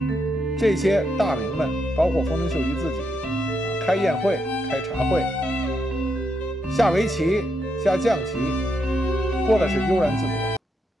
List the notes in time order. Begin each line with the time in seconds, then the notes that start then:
Already playing: D2 B3
0.09 A3 A4
0.33 D4
0.57 C4
0.81 A4 B4
1.05 C4 C5
1.29 A4 D5
1.53 C2 C4 C5
1.78 C5
2.02 C4 B4
2.27 G4 D5
2.51 C4 E5
2.75 G4 C5
2.99 D5
3.23 A1 C4 E5
3.48 A4
3.96 B3 F#5
4.21 A4 G5
4.45 C4 G5
4.70 A4 E5
4.93 C2 C4 F#5
5.18 C5
5.42 C4 E5
5.67 G4 C5
5.84 C5
5.91 C4 B4
6.16 G4
6.40 C5
6.64 D2 C4 D5
6.89 A4
7.01 E5
7.10 D5
7.19 C5
7.28 D5
7.38 C4
7.62 A4 C5
7.86 C4 D5
8.10 A4 E5
8.34 C2 C4 F#4 D5
8.59 C5
8.83 C4 C5
9.08 G4
9.32 C4 F#5
9.56 G3 E5
9.80 F#5
10.04 A1 C4 E4 G5
10.29 A4